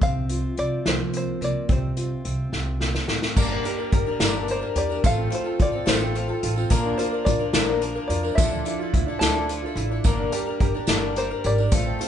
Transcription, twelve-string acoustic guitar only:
3.36 3.64 G2 medium
3.36 3.64 D3 medium
3.36 3.63 G3 medium
3.36 3.64 A#3 loud
3.36 3.64 D4 medium
3.36 3.65 A#4 medium
3.64 3.78 G3 medium
3.64 3.78 A#3 medium
3.64 3.78 D4 medium
3.64 3.77 A#4 medium
3.78 4.07 G3 soft
3.78 4.07 A#3 soft
3.78 4.06 D4 soft
3.78 4.05 A#4 medium
4.06 4.20 G3 soft
4.06 4.20 A#3 soft
4.06 4.20 D4 medium
4.06 4.20 A#4 soft
4.20 4.48 G2 medium
4.20 4.48 D3 medium
4.20 4.46 G3 medium
4.20 4.47 A#3 medium
4.20 4.48 D4 medium
4.20 4.48 A#4 medium
4.47 4.62 G3 soft
4.47 4.61 A#3 medium
4.47 4.61 D4 medium
4.47 4.60 A#4 medium
4.61 4.90 G3 soft
4.61 4.89 A#3 medium
4.61 4.89 D4 soft
4.61 4.88 A#4 medium
4.89 5.03 G3 soft
4.89 5.04 A#3 soft
4.89 5.04 D4 soft
4.89 5.03 A#4 medium
5.04 5.29 A3 medium
5.04 5.29 C4 medium
5.04 5.30 F4 medium
5.04 5.31 A4 medium
5.30 5.45 A3 medium
5.30 5.45 C4 medium
5.30 5.44 F4 medium
5.30 5.43 A4 medium
5.44 5.72 C4 soft
5.44 5.72 F4 soft
5.44 5.71 A4 medium
5.72 5.85 C4 soft
5.72 5.85 F4 soft
5.72 5.86 A4 medium
5.86 6.14 A3 medium
5.86 6.15 C4 medium
5.86 6.15 F4 medium
5.86 6.15 A4 medium
6.15 6.29 A3 medium
6.15 6.29 C4 medium
6.15 6.28 F4 medium
6.15 6.27 A4 medium
6.28 6.57 C4 soft
6.28 6.56 F4 medium
6.28 6.55 A4 soft
6.56 6.71 C4 soft
6.56 6.71 F4 medium
6.56 6.71 A4 medium
6.70 6.99 A#2 medium
6.70 6.99 D3 medium
6.70 6.96 F3 medium
6.70 6.97 A#3 medium
6.70 6.98 D4 medium
6.70 6.98 A#4 medium
6.98 7.12 F3 medium
6.98 7.13 A#3 medium
6.98 7.12 D4 medium
6.98 7.11 A#4 medium
7.12 7.40 F3 soft
7.12 7.40 A#3 soft
7.12 7.39 D4 medium
7.12 7.38 A#4 soft
7.39 7.53 F3 soft
7.39 7.54 A#3 soft
7.39 7.53 D4 medium
7.39 7.54 A#4 soft
7.53 7.82 A#2 medium
7.53 7.82 D3 medium
7.53 7.80 F3 medium
7.53 7.80 A#3 medium
7.53 7.81 D4 medium
7.53 7.82 A#4 medium
7.81 7.96 F3 medium
7.81 7.96 A#3 medium
7.81 7.95 D4 medium
7.81 7.94 A#4 medium
7.95 8.24 F3 soft
7.95 8.23 A#3 medium
7.95 8.23 D4 medium
7.95 8.22 A#4 soft
8.23 8.37 F3 soft
8.23 8.38 A#3 soft
8.23 8.38 D4 medium
8.23 8.38 A#4 medium
8.38 8.66 D3 medium
8.38 8.64 F3 medium
8.38 8.65 D4 medium
8.38 8.66 E4 medium
8.38 8.66 A4 medium
8.65 8.80 F3 soft
8.65 8.80 D4 medium
8.65 8.80 E4 medium
8.65 8.79 A4 medium
8.81 9.09 D4 soft
8.81 9.08 E4 soft
8.81 9.07 A4 soft
9.08 9.22 D4 soft
9.08 9.23 E4 soft
9.08 9.22 A4 medium
9.22 9.50 D3 medium
9.22 9.48 F3 medium
9.22 9.50 D4 medium
9.22 9.50 E4 medium
9.22 9.51 A4 medium
9.50 9.64 F3 medium
9.50 9.64 D4 soft
9.50 9.64 E4 medium
9.50 9.65 A4 medium
9.66 9.92 D4 soft
9.66 9.91 E4 soft
9.66 9.90 A4 medium
9.91 10.06 D4 soft
9.91 10.06 E4 soft
9.91 10.05 A4 medium
10.06 10.33 G2 medium
10.06 10.33 D3 medium
10.06 10.31 G3 medium
10.06 10.32 A#3 medium
10.06 10.32 D4 medium
10.06 10.33 A#4 medium
10.32 10.47 G3 medium
10.32 10.47 A#3 medium
10.32 10.47 D4 medium
10.32 10.46 A#4 medium
10.47 10.76 G3 soft
10.47 10.75 A#3 soft
10.47 10.74 D4 soft
10.47 10.73 A#4 medium
10.74 10.88 G3 soft
10.74 10.87 A#3 soft
10.74 10.88 D4 soft
10.74 10.88 A#4 medium
10.88 11.16 G2 medium
10.88 11.17 D3 medium
10.88 11.15 G3 medium
10.88 11.15 A#3 medium
10.88 11.15 D4 medium
10.88 11.16 A#4 medium
11.16 11.30 G3 medium
11.16 11.30 A#3 medium
11.16 11.30 D4 medium
11.16 11.29 A#4 medium
11.31 11.59 G3 soft
11.31 11.59 A#3 soft
11.31 11.58 D4 medium
11.31 11.57 A#4 soft
11.59 11.72 G3 soft
11.59 11.73 A#3 soft
11.59 11.73 D4 soft
11.59 11.73 A#4 medium
11.73 11.98 A3 medium
11.73 12.00 C4 medium
11.73 12.00 F4 medium
11.73 12.00 A4 medium
11.99 12.08 A3 medium
11.99 12.08 C4 medium
11.99 12.08 F4 medium
11.99 12.08 A4 medium

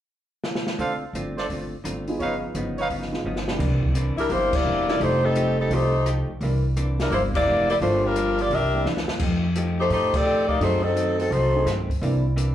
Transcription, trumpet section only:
0.78 0.94 D4 medium
0.78 0.94 A4 medium
0.78 0.94 C5 medium
0.78 0.95 F5 medium
1.38 1.46 D4 medium
1.38 1.46 A4 medium
1.38 1.46 C5 medium
1.38 1.46 D5 medium
2.20 2.36 D#4 medium
2.20 2.35 B4 medium
2.20 2.36 C#5 medium
2.20 2.35 F5 medium
2.78 2.87 D#4 medium
2.78 2.86 B4 medium
2.78 2.86 C#5 medium
2.78 2.86 F5 medium

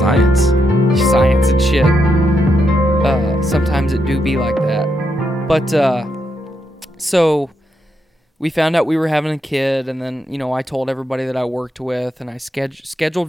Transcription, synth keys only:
0.00 1.79 C3 medium
0.00 1.80 G3 medium
0.00 1.81 F4 medium
1.82 4.94 D3 medium
1.82 4.95 F3 medium
1.82 4.96 E4 medium
4.98 5.19 D3 soft
4.98 5.20 F3 soft
4.98 5.20 E4 medium
5.18 8.51 C3 medium
5.18 8.51 G3 medium
5.18 8.52 F4 medium

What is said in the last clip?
Science. science and shit. Uh, sometimes it do be like that, but uh, so we found out we were having a kid, and then you know I told everybody that I worked with, and I scheduled scheduled